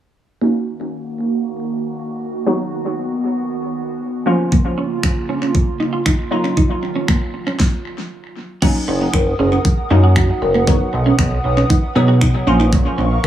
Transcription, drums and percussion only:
4.52 kick
5.03 finger snap, kick
5.55 kick
6.06 finger snap, kick
6.57 kick
7.08 finger snap, kick
7.60 kick, snare
8.62 kick, crash
9.14 finger snap, kick
9.65 kick
10.16 finger snap, kick
10.67 kick
11.19 finger snap, kick
11.70 kick
12.21 finger snap, kick
12.73 kick

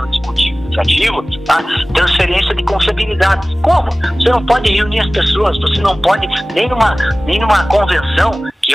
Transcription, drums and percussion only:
0.24 closed hi-hat
0.36 closed hi-hat
0.85 closed hi-hat, low conga
0.98 closed hi-hat
1.28 kick
1.46 closed hi-hat
1.59 cross-stick, closed hi-hat
1.77 kick
1.89 low conga
2.07 closed hi-hat
2.20 kick, closed hi-hat
2.68 closed hi-hat
2.81 closed hi-hat
3.30 kick, closed hi-hat
3.42 closed hi-hat
3.73 kick
3.91 closed hi-hat
4.04 cross-stick, closed hi-hat
4.52 closed hi-hat
4.65 kick, closed hi-hat
5.14 closed hi-hat
5.27 closed hi-hat
5.75 closed hi-hat, low conga
5.88 closed hi-hat
6.18 kick
6.37 closed hi-hat
6.50 cross-stick, closed hi-hat
6.67 kick
6.80 low conga
6.98 closed hi-hat
7.10 kick, closed hi-hat
7.59 closed hi-hat
7.72 closed hi-hat
8.20 kick, closed hi-hat
8.33 closed hi-hat

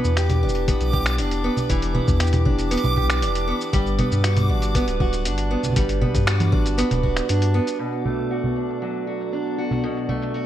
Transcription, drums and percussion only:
0.04 cabasa
0.17 finger snap, closed hi-hat, cabasa
0.30 closed hi-hat, low conga, cabasa
0.49 cabasa
0.55 closed hi-hat
0.68 kick, closed hi-hat, cabasa
0.81 closed hi-hat, cabasa
0.93 kick
1.06 finger snap, closed hi-hat, cabasa
1.18 closed hi-hat, cabasa
1.31 closed hi-hat, cabasa
1.57 low conga, cabasa
1.70 kick, closed hi-hat, cabasa
1.82 closed hi-hat, cabasa
1.95 low conga
2.08 kick, cabasa
2.20 finger snap, closed hi-hat
2.27 cabasa
2.33 closed hi-hat, low conga, cabasa
2.46 kick
2.59 closed hi-hat, cabasa
2.71 closed hi-hat, cabasa
2.77 closed hi-hat
2.84 low conga, cabasa
2.97 kick
3.10 finger snap, closed hi-hat, cabasa
3.22 closed hi-hat, cabasa
3.35 closed hi-hat, cabasa
3.61 cabasa
3.73 kick, closed hi-hat, cabasa
3.87 cabasa
3.99 closed hi-hat, low conga
4.12 cabasa
4.24 finger snap, closed hi-hat, cabasa
4.37 closed hi-hat, low conga, cabasa
4.62 closed hi-hat, cabasa
4.75 kick, closed hi-hat, cabasa
4.88 closed hi-hat, cabasa
5.00 kick
5.13 closed hi-hat, cabasa
5.25 closed hi-hat, cabasa
5.38 closed hi-hat, cabasa
5.63 low conga, cabasa
5.66 low conga
5.70 low conga
5.73 kick, closed hi-hat, low conga, cabasa
5.89 closed hi-hat, cabasa
6.02 low conga
6.15 kick, closed hi-hat, cabasa
6.27 finger snap, closed hi-hat, cabasa
6.40 closed hi-hat, low conga, cabasa
6.53 kick
6.66 closed hi-hat, cabasa
6.79 closed hi-hat, cabasa
6.91 closed hi-hat, low conga, cabasa
7.03 kick
7.17 finger snap, closed hi-hat, cabasa
7.29 closed hi-hat, cabasa
7.42 closed hi-hat, cabasa
7.67 closed hi-hat, cabasa
7.80 cabasa
7.93 cabasa
8.05 low conga
8.19 cabasa
8.31 cabasa
8.44 low conga, cabasa
8.70 cabasa
8.82 cabasa
8.95 cabasa
9.20 cabasa
9.33 cabasa
9.46 cabasa
9.71 low conga, cabasa
9.74 cabasa
9.78 cabasa
9.81 cabasa
9.84 cabasa
9.97 cabasa
10.09 low conga
10.22 cabasa
10.35 cabasa

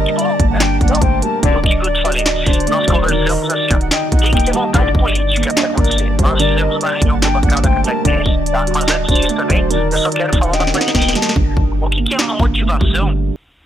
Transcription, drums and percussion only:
0.19 closed hi-hat
0.40 kick, closed hi-hat
0.60 snare, clap, closed hi-hat
0.81 kick, closed hi-hat
0.88 closed hi-hat
0.95 closed hi-hat
1.02 kick, closed hi-hat
1.22 closed hi-hat
1.43 kick, closed hi-hat
1.64 kick
1.84 closed hi-hat
2.05 closed hi-hat
2.12 closed hi-hat
2.19 closed hi-hat
2.26 snare, clap, closed hi-hat
2.46 kick, closed hi-hat
2.53 closed hi-hat
2.60 closed hi-hat
2.67 closed hi-hat
2.88 kick, closed hi-hat
3.09 closed hi-hat
3.29 open hi-hat
3.50 closed hi-hat
3.71 kick, closed hi-hat
3.81 closed hi-hat
3.91 snare, clap, closed hi-hat
4.12 kick, closed hi-hat
4.19 closed hi-hat
4.26 closed hi-hat
4.33 kick, closed hi-hat
4.40 closed hi-hat
4.46 closed hi-hat
4.53 closed hi-hat
4.74 kick, closed hi-hat
4.95 kick
5.15 closed hi-hat
5.36 closed hi-hat
5.43 closed hi-hat
5.50 closed hi-hat
5.57 snare, clap, closed hi-hat
5.78 kick, closed hi-hat
5.84 closed hi-hat
5.91 closed hi-hat
5.98 closed hi-hat
6.19 kick, closed hi-hat
6.40 closed hi-hat
6.81 closed hi-hat
7.02 kick, closed hi-hat
7.22 snare, clap, closed hi-hat
7.43 kick, closed hi-hat
7.50 closed hi-hat
7.57 closed hi-hat
7.64 kick, closed hi-hat
7.84 closed hi-hat
8.05 kick, closed hi-hat
8.26 kick
8.46 closed hi-hat
8.67 closed hi-hat
8.74 closed hi-hat
8.81 closed hi-hat
8.88 snare, clap, closed hi-hat
9.09 kick, closed hi-hat
9.15 closed hi-hat
9.22 closed hi-hat
9.29 closed hi-hat
9.50 kick, closed hi-hat
9.71 closed hi-hat
9.91 open hi-hat
10.12 closed hi-hat
10.33 kick, closed hi-hat
10.43 closed hi-hat
10.53 snare, closed hi-hat
10.60 snare
10.67 snare
10.74 snare, closed hi-hat
10.81 snare, closed hi-hat
10.88 snare, closed hi-hat
10.95 kick, snare, closed hi-hat
11.02 snare, closed hi-hat
11.08 snare, closed hi-hat
11.15 snare, closed hi-hat
11.22 snare
11.29 snare
11.36 kick
11.57 kick
12.19 snare, clap
12.40 kick
12.81 kick

